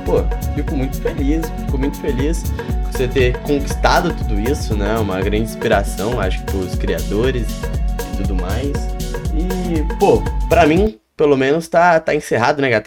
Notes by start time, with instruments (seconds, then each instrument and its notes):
Already playing: string section A3 C#4 F#4 C#5, bansuri F#5
0.06 808-style bass F#1, muted conga, high conga, shaker
0.17 marimba C#3, kick, shaker
0.31 marimba B3, cross-stick, shaker
0.42 808-style bass C#2, mid tom, muted conga, shaker
0.57 marimba F#4, kick, shaker
0.67 bansuri F#5, kick, cross-stick, high conga, shaker
0.82 marimba E3, muted conga, shaker
0.93 808-style bass E1, bansuri C#5, high conga, low conga, shaker
1.07 marimba C#3, cross-stick, low conga, shaker
1.18 808-style bass F#1, marimba F#3, bansuri F#5, kick, muted conga, shaker
1.32 shaker
1.43 marimba F#3, cross-stick, shaker
1.58 high conga, shaker
1.68 string section A4, bansuri A5, kick, muted conga, low conga, shaker
1.83 cross-stick, high conga, shaker
1.94 marimba C#4, shaker
2.08 808-style bass F#1, muted conga, high conga, shaker
2.19 marimba C#3, kick, cross-stick, shaker
2.34 marimba B3, shaker
2.44 808-style bass C#2, mid tom, muted conga, shaker
2.58 marimba F#4, cross-stick, shaker
2.69 bansuri F#5, kick, high conga, shaker
2.83 marimba E3, muted conga, shaker
2.93 808-style bass F#1, bansuri F#5, cross-stick, high conga, shaker
3.09 marimba C#3, shaker
3.20 marimba F#3, bansuri E5, kick, muted conga, high conga, shaker
3.34 cross-stick, shaker
3.45 808-style bass E1, marimba F#3, high conga, shaker
3.59 808-style bass F#1, shaker
3.70 marimba F#3, bansuri F#5, kick, cross-stick, muted conga, low conga, shaker
3.85 high conga, shaker
3.96 marimba C#4, bansuri F#5, shaker
4.10 808-style bass F#1, cross-stick, muted conga, high conga, shaker
4.21 marimba C#3, kick, shaker
4.36 marimba B3, shaker
4.46 808-style bass C#2, cross-stick, mid tom, muted conga, shaker
4.61 marimba F#4, kick, shaker
4.71 bansuri B5, kick, high conga, shaker
4.75 bansuri A5
4.86 marimba E3, cross-stick, muted conga, shaker
4.97 808-style bass F#2, high conga, low conga, shaker
5.11 marimba E3, low conga, shaker
5.22 marimba F#3, bansuri E5, kick, cross-stick, muted conga, shaker
5.36 marimba A3, low conga, shaker
5.47 marimba F#4, shaker
5.62 cross-stick, high conga, shaker
5.72 string section C#5, bansuri A5, kick, cross-stick, closed hi-hat, muted conga, low conga, shaker
5.76 bansuri F#5
5.87 closed hi-hat, high conga, shaker
5.97 marimba C#4, open hi-hat, shaker
6.12 808-style bass F#1, cross-stick, closed hi-hat, muted conga, high conga, shaker
6.23 marimba C#3, kick, closed hi-hat, shaker
6.37 marimba B3, closed hi-hat, shaker
6.48 808-style bass C#2, cross-stick, mid tom, open hi-hat, muted conga, shaker
6.62 marimba F#4, closed hi-hat, shaker
6.73 bansuri C#5, kick, closed hi-hat, high conga, shaker
6.87 marimba E3, cross-stick, closed hi-hat, muted conga, shaker
6.98 808-style bass F#1, bansuri C#5, open hi-hat, high conga, shaker
7.13 marimba C#3, shaker
7.24 marimba F#3, bansuri E5, kick, cross-stick, closed hi-hat, muted conga, high conga, shaker
7.38 closed hi-hat, shaker
7.49 808-style bass E1, marimba F#3, open hi-hat, high conga, shaker
7.63 808-style bass F#1, cross-stick, closed hi-hat, shaker
7.74 marimba F#3, bansuri F5, kick, closed hi-hat, muted conga, low conga, shaker
7.85 bansuri F#5, closed hi-hat, high conga, shaker
7.99 marimba C#4, cross-stick, open hi-hat, shaker
8.13 808-style bass F#1, closed hi-hat, muted conga, high conga, shaker
8.24 marimba C#3, kick, closed hi-hat, shaker
8.39 marimba B3, cross-stick, closed hi-hat, shaker
8.49 808-style bass C#2, mid tom, open hi-hat, muted conga, shaker
8.64 marimba F#4, kick, closed hi-hat, shaker
8.74 bansuri F#5, kick, cross-stick, closed hi-hat, high conga, shaker
8.88 marimba E3, closed hi-hat, muted conga, shaker
9.00 808-style bass E1, bansuri B4, open hi-hat, high conga, low conga, shaker
9.14 marimba C#3, cross-stick, low conga, shaker
9.25 808-style bass F#1, marimba F#3, bansuri F#5, kick, closed hi-hat, muted conga, shaker
9.40 closed hi-hat, shaker
9.50 marimba F#3, cross-stick, open hi-hat, shaker
9.64 closed hi-hat, high conga, shaker
9.74 marimba F#3, string section A4, bansuri A5, kick, closed hi-hat, muted conga, low conga, shaker
9.90 cross-stick, closed hi-hat, high conga, shaker
10.00 marimba C#4, open hi-hat, shaker
10.14 808-style bass F#1, closed hi-hat, muted conga, high conga, shaker
10.26 marimba C#3, kick, cross-stick, closed hi-hat, shaker
10.40 marimba B3, closed hi-hat, shaker
10.51 808-style bass C#2, mid tom, open hi-hat, muted conga, shaker
10.65 marimba F#4, cross-stick, closed hi-hat, shaker
10.76 bansuri F#5, kick, closed hi-hat, high conga, shaker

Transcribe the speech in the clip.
Pô, fico muito feliz, fico muito feliz com você ter conquistado tudo isso, né? Uma grande inspiração, acho que pros criadores e tudo mais. E, pô, pra mim, pelo menos, tá, tá encerrado, né, gata?